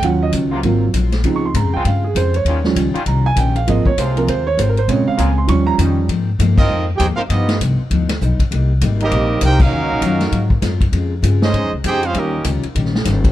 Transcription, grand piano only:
0.04 0.61 F#3 medium
0.04 0.61 C#4 soft
0.04 0.61 F4 medium
0.04 0.22 F#5 medium
0.23 0.29 D#5 medium
0.64 0.86 F#3 medium
0.64 0.86 A#3 soft
0.64 0.86 C4 soft
0.64 0.86 F4 medium
1.25 1.47 F3 medium
1.25 1.47 C4 soft
1.25 1.48 D#4 medium
1.36 1.45 C#6 medium
1.45 1.55 C6 medium
1.56 1.73 A#5 medium
1.74 1.85 G5 medium
1.86 2.03 F5 medium
2.04 2.15 G#4 medium
2.17 2.34 C5 medium
2.36 2.74 C#5 medium
2.66 2.83 F3 medium
2.66 2.84 G3 soft
2.66 2.84 C#4 medium
3.07 3.25 A#5 medium
3.26 3.37 G#5 loud
3.38 3.55 G5 medium
3.56 3.67 F5 medium
3.67 3.89 F3 medium
3.67 3.89 A#3 soft
3.67 3.90 C4 medium
3.67 3.86 D#5 medium
3.86 3.97 C#5 medium
3.99 4.16 C5 medium
4.17 4.27 F3 soft
4.17 4.27 A#3 soft
4.17 4.27 C4 soft
4.17 4.28 A#4 medium
4.29 4.46 C5 medium
4.47 4.58 C#5 loud
4.59 4.68 C5 medium
4.69 4.78 A#4 medium
4.79 4.88 C5 medium
4.88 5.46 C#3 medium
4.88 5.46 G#3 medium
4.88 5.46 C4 medium
4.88 5.07 C#5 medium
5.08 5.18 F5 medium
5.20 5.37 G#5 medium
5.38 5.49 C6 medium
5.47 6.05 F3 medium
5.47 6.06 G3 soft
5.47 6.06 C#4 medium
5.47 5.67 C#6 loud
5.67 5.74 A#5 loud

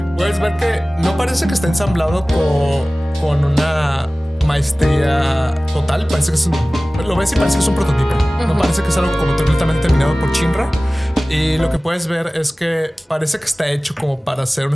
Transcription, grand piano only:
0.00 0.32 F3 medium
0.00 0.32 G3 soft
0.00 0.33 C#4 medium
0.00 0.21 F5 loud
0.19 0.41 D#5 medium
0.40 0.62 F5 medium
0.61 1.04 G5 medium
1.05 1.42 F3 soft
1.05 1.42 G3 soft
1.05 1.42 C#4 medium
1.05 2.27 G5 medium
2.27 3.53 D#3 medium
2.27 4.78 A#3 medium
2.27 4.79 D#4 medium
2.27 4.80 G4 medium
2.32 2.37 C5 medium
2.39 4.83 C#5 medium
4.80 6.05 D#3 medium
4.80 7.31 A#3 medium
4.80 7.31 D#4 medium
4.80 7.32 G4 medium
4.84 7.33 D#5 medium
6.52 6.72 G5 medium
6.52 6.72 A#5 medium
6.73 7.13 C6 medium
7.16 7.55 G5 medium
7.16 7.55 A#5 medium
7.34 8.59 C#3 medium
7.34 9.85 G#3 medium
7.34 9.85 A#3 medium
7.34 9.86 C#4 medium
7.34 7.43 D#4 medium
7.39 9.87 A#4 medium
7.44 9.90 F4 medium
9.87 11.12 C3 medium
9.87 11.77 G3 medium
9.87 11.77 A#3 medium
9.87 11.77 C4 medium
9.92 11.77 E4 medium
9.92 11.57 A#4 medium
11.59 11.77 C5 medium
11.59 11.77 E5 medium

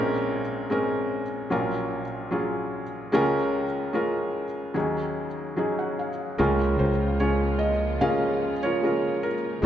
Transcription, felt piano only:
0.00 1.47 A#1 medium
0.00 1.47 A#2 medium
0.00 0.40 G#3 medium
0.00 0.41 C4 medium
0.00 0.41 C#4 medium
0.00 0.41 A#4 loud
0.70 1.21 G#3 medium
0.70 1.22 C4 medium
0.70 1.22 C#4 medium
0.70 1.22 A#4 medium
1.50 3.09 A#1 medium
1.50 3.09 A#2 medium
1.50 2.02 F#3 medium
1.50 2.02 C#4 medium
1.50 2.02 F4 medium
1.50 2.03 A#4 medium
2.31 2.82 F#3 medium
2.31 2.83 C#4 medium
2.31 2.83 F4 medium
2.31 2.83 G#4 medium
3.12 4.71 C#2 medium
3.12 4.71 C#3 medium
3.12 3.64 G#3 medium
3.12 3.64 C#4 medium
3.12 3.64 F4 medium
3.12 3.65 A#4 loud
3.93 4.45 G#3 medium
3.93 4.45 C#4 medium
3.93 4.45 F4 medium
3.93 4.46 A#4 medium
4.74 6.35 D#2 medium
4.74 6.35 D#3 medium
4.74 5.26 F#3 medium
4.74 5.26 C#4 medium
4.74 5.27 D#4 medium
4.74 5.27 G#4 medium
5.56 6.08 F#3 medium
5.56 6.09 C#4 medium
5.56 6.09 D#4 medium
5.56 6.09 G#4 medium
5.56 5.76 G#5 soft
5.79 5.97 F#5 soft
5.99 6.37 F5 soft
6.38 9.59 C#2 medium
6.38 9.59 C#3 medium
6.38 6.90 G#3 medium
6.38 6.90 C#4 medium
6.38 6.90 F4 medium
6.38 6.80 A#4 medium
6.79 7.21 C5 medium
7.20 7.71 G#3 medium
7.20 7.72 C#4 medium
7.20 7.72 F4 medium
7.20 7.58 C#5 medium
7.59 7.97 D#5 medium
8.01 8.52 G#3 medium
8.01 8.52 C#4 medium
8.01 8.53 F4 medium
8.01 9.60 G#4 medium
8.01 8.53 A#4 medium
8.01 8.58 F5 medium
8.63 8.83 F4 medium
8.63 8.83 A#4 medium
8.63 9.25 C#5 medium
8.82 9.33 G#3 medium
8.82 9.34 C#4 medium
8.82 9.34 F4 soft
8.82 9.22 A#4 medium
9.23 9.64 A#4 medium
9.62 9.65 G#3 medium

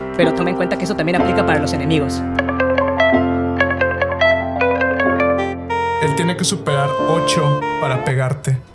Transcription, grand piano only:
0.00 1.15 C2 medium
0.00 1.15 C3 medium
0.00 0.22 C4 loud
0.00 0.23 G4 medium
0.00 0.23 A#4 medium
0.00 1.21 E5 loud
0.22 0.84 C4 medium
0.22 0.84 G4 medium
0.22 0.84 A#4 medium
0.22 0.84 G5 medium
1.18 3.08 F1 medium
1.18 3.08 F2 medium
1.18 1.80 C4 medium
1.18 1.80 F4 medium
1.18 1.81 A4 medium
1.18 1.81 F5 medium
2.48 2.78 D6 medium
2.81 2.95 A5 medium
2.81 2.95 C6 medium
2.97 3.12 F5 medium
2.97 3.27 A5 medium
3.12 5.02 F1 medium
3.12 5.02 F2 medium
3.12 3.74 C4 medium
3.12 3.74 F4 medium
3.12 3.74 A4 medium
3.12 3.74 F5 medium
4.09 4.23 A5 soft
4.09 4.24 C6 medium
4.25 4.40 F5 soft
4.25 4.40 A5 medium
4.41 4.56 E5 medium
4.41 4.56 G5 medium
4.56 4.71 D5 medium
4.56 4.72 F5 medium
4.73 4.88 D5 medium
4.89 5.11 A4 soft
4.89 5.20 C5 soft
5.04 5.98 F1 medium
5.04 5.98 F2 soft
5.04 5.67 C4 medium
5.04 5.67 F4 medium
5.04 5.12 G4 soft
5.04 5.67 F5 medium
5.12 5.71 A4 medium
6.02 6.96 A1 soft
6.02 6.96 A2 soft
6.02 6.64 A3 soft
6.02 6.64 C#4 soft
6.02 6.64 G4 soft
6.02 6.09 A4 soft
6.10 6.68 A#4 soft
6.98 8.10 D2 soft
6.98 8.10 D3 soft
6.98 7.61 A3 medium
6.98 7.61 D4 soft
6.98 7.61 F4 medium
6.98 7.62 D5 medium
7.95 8.10 A3 soft
7.95 8.10 D4 soft
7.95 8.10 F4 soft
7.95 8.04 E5 soft
8.03 8.10 F5 medium

